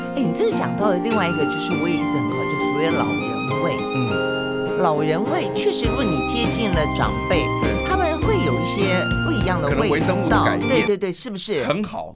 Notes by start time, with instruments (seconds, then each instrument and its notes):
Already playing: steel-string acoustic guitar F3 A#3 C4 F4
0.21 steel-string acoustic guitar A#3 C4 F4
0.50 steel-string acoustic guitar A#2 F3 A#3 C4 F4
0.81 steel-string acoustic guitar F3 A#3 D4 G4
1.10 steel-string acoustic guitar G2 D3 F3 A#3 D4 G4, violin F6
1.39 steel-string acoustic guitar F3 A#3 D4 G4
1.70 steel-string acoustic guitar G2 D3 F3 A#3 D4 G4, violin D6
2.00 violin C6
2.29 steel-string acoustic guitar F3 A#3 D4 G4, violin C6
2.59 steel-string acoustic guitar F3 A#3 D4 G4
2.88 steel-string acoustic guitar G2 D3 F3 A#3 D4 G4, violin D6
3.18 steel-string acoustic guitar D#3 G#3 C4 G#4, violin D#6
3.47 steel-string acoustic guitar F2 C3 D#3 G#3 C4 G#4, violin C6
3.77 steel-string acoustic guitar D#3 G#3 C4 G#4, violin D#6
4.06 steel-string acoustic guitar F2 C3 D#3 G#3 C4 G#4
4.11 violin F6
4.66 steel-string acoustic guitar D#3 G#3 C4 G#4
4.95 steel-string acoustic guitar D#3 G#3 C4 G#4
5.25 steel-string acoustic guitar F2 C3 D#3 G#3 C4 G#4
5.55 steel-string acoustic guitar D#3 G#3 C4 G#4
5.81 upright bass C2, steel-string acoustic guitar C3 D#3, felt piano D#4 G4, kick, shaker
5.86 steel-string acoustic guitar C4 D#4 G4, felt piano C5, violin D#6
6.01 snare
6.14 steel-string acoustic guitar C4 D#4 G4, shaker
6.44 steel-string acoustic guitar C3 D#3 C4 D#4 G4, violin D6, snare, shaker
6.73 upright bass C2, violin C6, kick, shaker
6.91 shaker
7.03 steel-string acoustic guitar D#3 C4 D#4 G4, violin C6, kick, shaker
7.31 upright bass A#1, felt piano D#4 G4 D5, steel-string acoustic guitar D#4 G4, kick, shaker
7.35 steel-string acoustic guitar C4
7.40 felt piano D#5
7.49 shaker
7.62 upright bass C2, steel-string acoustic guitar C3 D#3 C4 D#4 G4, violin D6, snare, shaker
7.91 upright bass D#2, steel-string acoustic guitar C4 D#4 G4, shaker
7.95 violin D#6
8.19 upright bass A#1, steel-string acoustic guitar A#2 F3, felt piano F4 A#4, kick, shaker
8.23 steel-string acoustic guitar A#3 C4 F4, felt piano C5, violin C6
8.52 steel-string acoustic guitar A#3 C4 F4, shaker
8.81 steel-string acoustic guitar A#2 F3 A#3 C4 F4, violin F6, snare, shaker
9.11 upright bass A#1, kick, shaker
9.41 steel-string acoustic guitar F3 A#3 C4 F4, kick, shaker
9.71 upright bass G#1, steel-string acoustic guitar A#3 C4 F4, kick, shaker
9.87 shaker
10.00 upright bass A#1, steel-string acoustic guitar A#2 F3 A#3 C4 F4, felt piano G5, snare, shaker
10.28 upright bass G1, felt piano D4 F4 G4 A#4 F5, steel-string acoustic guitar D4 G4, kick, shaker
10.32 steel-string acoustic guitar F3 A#3
10.47 shaker
10.60 steel-string acoustic guitar G2 D3 F3 A#3 D4 G4, violin D6, shaker
10.75 snare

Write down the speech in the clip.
哎，你这个讲到的另外一个，就是我也一直很好，就所谓老人味，嗯。老人味确实，如果你接近了长辈，对，他们会有一些不一样的味道，可能微生物的改变，对对对，是不是很好？